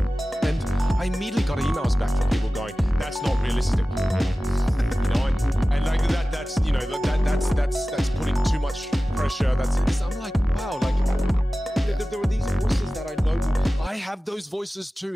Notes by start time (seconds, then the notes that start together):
Already playing: F#3 C#4 F#4 B4 C#5 F#5
0.19 E5, open hi-hat, shaker
0.32 E5, cross-stick, closed hi-hat, shaker
0.42 kick, snare, closed hi-hat, shaker
0.56 F#1
0.66 open hi-hat, shaker
0.80 A5, closed hi-hat, shaker
0.90 A5, kick, closed hi-hat, shaker
1.14 cross-stick, open hi-hat, shaker
1.27 closed hi-hat, shaker
1.37 kick, snare, closed hi-hat, shaker
1.51 F#1
1.61 C#6, open hi-hat, shaker
1.74 C#6, closed hi-hat, shaker
1.84 F#1, kick, closed hi-hat, shaker
2.08 open hi-hat, shaker
2.21 cross-stick, closed hi-hat, shaker
2.31 kick, snare, closed hi-hat, shaker
2.55 cross-stick, open hi-hat, shaker
2.68 closed hi-hat, shaker
2.79 E1, kick, closed hi-hat, shaker
3.02 cross-stick, open hi-hat, shaker
3.15 A5, closed hi-hat, shaker
3.26 F#1 A5, kick, snare, closed hi-hat, shaker
3.50 open hi-hat, shaker
3.63 F#1, closed hi-hat, shaker
3.73 kick, closed hi-hat, shaker
3.87 F#1
3.97 E5, open hi-hat, shaker
4.10 F#2 E5, cross-stick, closed hi-hat, shaker
4.20 kick, snare, closed hi-hat, shaker
4.34 F#1
4.44 open hi-hat, shaker
4.57 closed hi-hat, shaker
4.68 A1, kick, closed hi-hat, shaker
4.91 F#1, cross-stick, open hi-hat, shaker
5.05 closed hi-hat, shaker
5.15 E1, kick, snare, closed hi-hat, shaker
5.39 A1, open hi-hat, shaker
5.52 F#1, closed hi-hat, shaker
5.62 F#1 F#4, kick, closed hi-hat, shaker
5.86 open hi-hat, shaker
5.99 cross-stick, closed hi-hat, shaker
6.09 kick, snare, closed hi-hat, shaker
6.33 cross-stick, open hi-hat, shaker
6.46 closed hi-hat, shaker
6.57 E1, kick, closed hi-hat, shaker
6.80 cross-stick, open hi-hat, shaker
6.94 A5, closed hi-hat, shaker
7.04 F#1 A5, kick, snare, closed hi-hat, shaker
7.28 open hi-hat, shaker
7.41 F#1, closed hi-hat, shaker
7.51 kick, closed hi-hat, shaker
7.75 E5, open hi-hat, shaker
7.88 E5, cross-stick, closed hi-hat, shaker
7.98 kick, snare, closed hi-hat, shaker
8.12 F#1
8.22 open hi-hat, shaker
8.35 A5, closed hi-hat, shaker
8.46 A5, kick, closed hi-hat, shaker
8.70 cross-stick, open hi-hat, shaker
8.83 closed hi-hat, shaker
8.93 kick, snare, closed hi-hat, shaker
9.06 F#1
9.17 C#6, open hi-hat, shaker
9.30 C#6, closed hi-hat, shaker
9.40 F#1, kick, closed hi-hat, shaker
9.64 open hi-hat, shaker
9.77 cross-stick, closed hi-hat, shaker
9.87 kick, snare, closed hi-hat, shaker
10.11 cross-stick, open hi-hat, shaker
10.25 closed hi-hat, shaker
10.35 E1, kick, closed hi-hat, shaker
10.59 cross-stick, open hi-hat, shaker
10.72 A5, closed hi-hat, shaker
10.82 F#1 A5, kick, snare, closed hi-hat, shaker
11.06 open hi-hat, shaker
11.19 F#1, closed hi-hat, shaker
11.29 kick, closed hi-hat, shaker
11.53 E5, open hi-hat, shaker
11.66 E5, cross-stick, closed hi-hat, shaker
11.76 kick, snare, closed hi-hat, shaker
12.00 open hi-hat, shaker
12.13 closed hi-hat, shaker
12.24 kick, closed hi-hat, shaker
12.37 F#1
12.47 cross-stick, open hi-hat, shaker
12.61 F#1, closed hi-hat, shaker
12.71 kick, snare, closed hi-hat, shaker
12.95 open hi-hat, shaker
13.08 closed hi-hat, shaker
13.18 F#1 A4, kick, closed hi-hat, shaker
13.42 open hi-hat, shaker
13.55 cross-stick, closed hi-hat, shaker
13.65 kick, snare, closed hi-hat, shaker